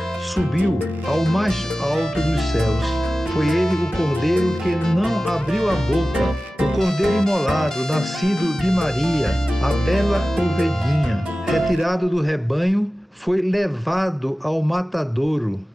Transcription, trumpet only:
Already playing: C5
1.04 C5
1.50 D5
1.95 E5
2.15 F5
2.39 E5
2.83 C5
3.27 A4
3.94 A4
4.17 C5
4.61 A4
4.83 A4
5.05 C5
5.27 A4
5.42 C5
5.49 A#4
5.93 C5
6.15 D5
6.80 E5
7.26 F5
7.49 E5
7.71 F5
8.16 G5
8.60 F5
9.49 D5
9.95 C5
10.38 F5
11.48 F5

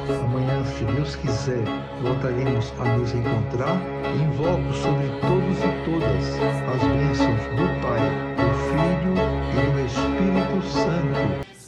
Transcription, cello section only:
Already playing: C#3
0.49 C#3
1.27 C#3
2.06 C#3
2.86 C#3
3.64 C#3
4.43 C#3
5.22 C#3
6.01 C#3
6.80 C#3
7.59 C#3
8.38 C#3
9.17 C#3
9.96 C#3
10.75 C#3

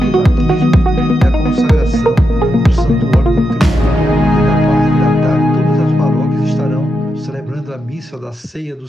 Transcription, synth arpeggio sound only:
0.01 B3
0.14 F#4
0.25 B3
0.38 B3
0.49 F#4
0.62 B3
0.73 B3
0.86 F#4
0.97 B3
1.10 B3
1.21 B3
1.34 D#4
1.45 B3
1.58 B3
1.69 A#4
1.82 A#3
1.94 A#3
2.06 A#4
2.17 A#3
2.30 A#3
2.41 G#4
2.54 A#3
2.66 A#3
2.78 F4
2.89 A#3
3.02 A#3
3.13 A#3
3.26 F4
3.37 A#3
3.50 A#3
3.61 D#4

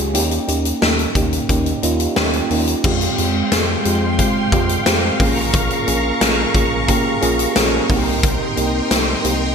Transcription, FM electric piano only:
Already playing: G#3 C#4 F4 G4 G#4
0.14 A#3 C#4 D#4 G4
0.47 A#3 C#4 D#4 G4
0.81 A#3 C#4 D#4 G4
1.15 A#3 C#4 D#4 G4
1.49 A#3 C#4 D#4 G4
1.83 A#3 C#4 D#4 F4
2.16 A#3 C#4 D#4 G4
2.50 A#3 C#4 D#4 G4
2.84 G#3 C4 F4 G4
3.18 G#3 C4 F4 G4
3.52 G#3 C4 F4 G#4
3.85 G#3 C4 F4 G4
4.19 G#3 C4 F4 G4
4.52 G#3 C4 F4 G4
4.86 G#3 C4 F4 G4
5.20 A#3 C#4 F4 G#4
5.87 A#3 C#4 F4 G#4
6.20 A#3 C#4 F4 G#4
6.55 A#3 C#4 F4 G#4
6.88 A#3 C#4 F4 G4
7.21 A#3 C#4 F4 G#4
7.55 A#3 C#4 F4 G#4
7.89 A#3 C4 D#4 F#4
7.96 G4
8.56 A#3 C4 D#4 G4
8.90 A#3 C4 D#4 G4
9.24 A#3 C4 D#4 G4

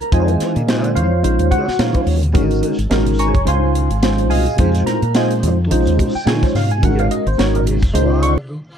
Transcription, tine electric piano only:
Already playing: A#4 A#5
0.11 G#3 C4 D#4 F4 G#4 C5 D#5 F5 G#5
0.67 G#3 C4 D#4 F4 C5
0.95 F4 C5 C#5 F5
1.23 G#3 C#4 D#4 F4 C5
1.51 F#4 F#5
1.78 G#3 C#4 D#4 F4 C5 C#5 F5
2.33 G#3 C#4 D#4 F#4 A#4
2.90 G#3 C#4 D#4 F#4 A#4
3.19 C#5 G#5 A#5 C#6
3.45 G#3 C#4 D#4 F4 C5 F5 G#5 C6
4.02 G#3 C#4 D#4 F4 C5
4.30 G#4 D#5 F5 G#5
4.58 G#3 C4 D#4 F4 C5
4.86 A#4 A#5
5.14 G#3 C4 D#4 F4 G#4 C5 D#5 F5 G#5
5.70 G#3 C#4 D#4 F4 C5
6.15 G5
6.26 G#3 C#4 D#4 F4 C#5 G#5
6.43 C5
6.56 F5
6.71 G#5
6.82 G#3 C#4 D#4 F#4 A#4 F#5
7.00 F5
7.11 D#5
7.27 C5
7.37 G#3 C#4 D#4 F#4 A#4 C#5
7.56 A#4
7.93 G#3 C#4 D#4 F4 C5
8.23 C#6

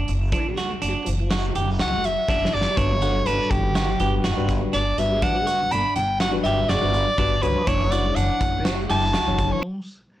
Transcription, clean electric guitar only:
Already playing: D4
0.33 D4
0.58 F#4
0.82 D4
1.31 F#4
1.56 G4
1.80 F#4
2.29 D4
2.78 D4
3.02 F#4
3.27 D4
3.75 F#4
4.00 G4
4.24 F#4
4.73 D4
5.22 D4
5.47 F#4
5.72 D4
6.21 F#4
6.46 G4
6.70 F#4
7.19 D4
7.68 D4
7.92 F#4
8.16 D4
8.65 F#4
8.90 G4
9.13 F#4

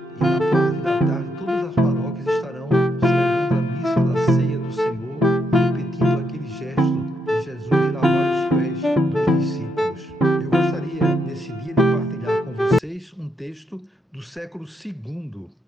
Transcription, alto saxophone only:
0.23 F4
0.40 A4
0.54 G4
0.85 F4
1.47 F4
2.27 A4
2.73 G4
3.04 F4
3.84 E4
4.15 A4
4.78 A4
5.23 G4
5.55 F4
6.03 F4
7.28 A4
7.73 G4
8.04 F4
8.83 D4
9.15 A4
9.77 A4
10.23 G4
10.54 F4
11.02 F4
11.79 G4
12.28 A4
12.59 G4
12.73 A4

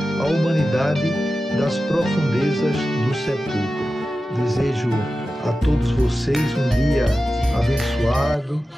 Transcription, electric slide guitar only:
Already playing: A#4
0.25 C5
0.96 D5
1.69 C5
2.06 A#4
2.41 G4
2.78 F#4
3.14 G4
3.49 F#4
6.36 A#4
6.55 C5
6.71 D#5
7.07 F5
7.61 D5
8.14 D#5

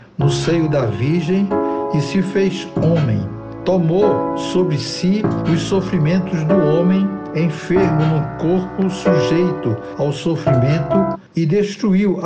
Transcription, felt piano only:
0.21 C#2
1.50 C#4 E4 G#4
2.77 A1
4.01 C#4 E4 B4
5.24 A1
6.49 D4 F#4 D5
7.76 B1
9.05 D4 F#4 B4 D5
10.47 C#2 E5
10.90 E4 E5

